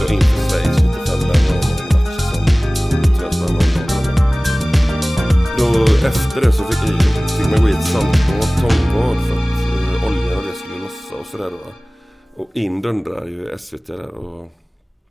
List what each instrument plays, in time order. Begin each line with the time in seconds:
Already playing: grand piano G#3 C4 D#4 G4, string section G#3 G5 D#6, soft synth lead C5
0.08 fingered electric bass G#1, closed hi-hat, high conga, cabasa
0.20 soft synth lead C5, kick, snare, closed hi-hat, cabasa
0.35 clean electric guitar C3, grand piano G#3 C4 D#4 G4, closed hi-hat, cabasa
0.49 open hi-hat, cabasa
0.64 fingered electric bass D#2, clean electric guitar C3, grand piano G#3 C4 D#4 F4, closed hi-hat, low conga, cabasa
0.77 fingered electric bass A#1, clean electric guitar F3, soft synth lead A#4, kick, closed hi-hat, cabasa
0.92 clean electric guitar G#3, closed hi-hat, cabasa
1.05 fingered electric bass F1, open hi-hat, cabasa
1.20 clean electric guitar F3, closed hi-hat, high conga, cabasa
1.34 clean electric guitar F2, kick, snare, closed hi-hat, cabasa
1.49 clean electric guitar C3, closed hi-hat, high conga, cabasa
1.62 fingered electric bass F1, clean electric guitar F3, soft synth lead G#4, open hi-hat, low conga, cabasa
1.77 clean electric guitar C3, closed hi-hat, cabasa
1.90 clean electric guitar F3, soft synth lead G#4, kick, closed hi-hat, cabasa
2.05 clean electric guitar G#3, closed hi-hat, cabasa
2.19 fingered electric bass F1, clean electric guitar F4, open hi-hat, cabasa
2.34 fingered electric bass G#1, closed hi-hat, high conga, cabasa
2.47 soft synth lead F4, kick, snare, closed hi-hat, cabasa
2.62 clean electric guitar C3, grand piano G#3 C4 D#4 G4, closed hi-hat, cabasa
2.75 open hi-hat, cabasa
2.90 fingered electric bass D#2, clean electric guitar C3, grand piano G#3 C4 D#4 G4, closed hi-hat, low conga, cabasa
3.03 clean electric guitar F3, kick, closed hi-hat, cabasa
3.19 clean electric guitar G#3, closed hi-hat, cabasa
3.32 fingered electric bass F2, open hi-hat, cabasa
3.47 fingered electric bass G#1, clean electric guitar F3, closed hi-hat, high conga, cabasa
3.60 clean electric guitar F2, kick, snare, closed hi-hat, cabasa
3.75 clean electric guitar C3, closed hi-hat, high conga, cabasa
3.88 fingered electric bass C2, grand piano A#3 D#4 G4 D5, clean electric guitar C4, string section A#4 D6, open hi-hat, cabasa
4.04 clean electric guitar G3, closed hi-hat, cabasa
4.17 clean electric guitar C4, soft synth lead D5, kick, closed hi-hat, cabasa
4.32 clean electric guitar D#4, closed hi-hat, cabasa
4.45 fingered electric bass C2, clean electric guitar C5, open hi-hat, cabasa
4.60 fingered electric bass D#2, closed hi-hat, high conga, cabasa
4.74 soft synth lead D5, kick, snare, closed hi-hat, cabasa
4.89 clean electric guitar G3, grand piano A#3 D4 D#4 G4, closed hi-hat, cabasa
5.02 soft synth lead C5, open hi-hat, cabasa
5.17 fingered electric bass A#1, clean electric guitar G3, grand piano A#3 D4 D#4 F4, closed hi-hat, low conga, cabasa
5.30 fingered electric bass F2, clean electric guitar C4, soft synth lead A#4, kick, closed hi-hat, cabasa
5.45 clean electric guitar D#4, closed hi-hat, cabasa
5.58 fingered electric bass C2, open hi-hat, cabasa
5.73 clean electric guitar C4, closed hi-hat, high conga, cabasa
5.86 clean electric guitar C3, kick, snare, closed hi-hat, cabasa
6.02 clean electric guitar G3, closed hi-hat, high conga, cabasa
6.09 soft synth lead A#4
6.15 fingered electric bass C2, clean electric guitar C4, soft synth lead A4, open hi-hat, low conga, cabasa
6.30 clean electric guitar G3, closed hi-hat, cabasa
6.43 clean electric guitar F3, string section A4 G5 D#6, kick, closed hi-hat, cabasa
6.58 clean electric guitar A3, closed hi-hat, cabasa
6.72 fingered electric bass F1, clean electric guitar F4, open hi-hat, cabasa
6.86 fingered electric bass A1, closed hi-hat, high conga, cabasa
7.00 kick, snare, closed hi-hat, cabasa
7.15 clean electric guitar C3, grand piano A3 C4 D#4 G4, closed hi-hat, cabasa
7.28 open hi-hat, cabasa
7.43 fingered electric bass D#2, clean electric guitar C3, grand piano A3 C4 D#4 G4, closed hi-hat, low conga, cabasa
7.57 clean electric guitar F3, kick, closed hi-hat, cabasa
7.72 clean electric guitar A3, closed hi-hat, cabasa
7.85 fingered electric bass F2, snare, open hi-hat, cabasa
7.99 fingered electric bass C2, clean electric guitar F3, grand piano A3 C4 D#4 A4, closed hi-hat, high conga, cabasa
8.13 clean electric guitar F2, kick, snare, closed hi-hat, cabasa
8.28 clean electric guitar C3, closed hi-hat, high conga, cabasa
8.41 fingered electric bass F1, clean electric guitar F3, open hi-hat, cabasa
8.57 clean electric guitar C3, closed hi-hat, high conga, cabasa
8.68 fingered electric bass A#1, clean electric guitar A#3, grand piano C4 D4 F4 G#4, string section A#4 G#5 D6, soft synth lead A#4, snare, clap, floor tom